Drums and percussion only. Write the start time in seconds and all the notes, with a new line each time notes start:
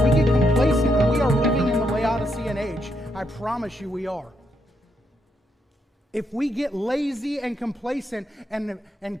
0.12 percussion blips, shaker
0.56 percussion blips, shaker
0.71 shaker
1.00 percussion blips
1.15 shaker
1.30 shaker
1.45 percussion blips
1.74 shaker
1.89 percussion blips, shaker
2.33 percussion blips, shaker
2.47 shaker
2.77 percussion blips
2.91 shaker
3.06 shaker
3.21 percussion blips
3.50 shaker
3.65 percussion blips, shaker
4.09 percussion blips, shaker
4.24 shaker
4.53 percussion blips
4.68 shaker
4.83 shaker
4.97 percussion blips
5.27 shaker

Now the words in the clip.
we get complacent and we are living in the Laodicean age, I promise you we are. If we get lazy and complacent and, and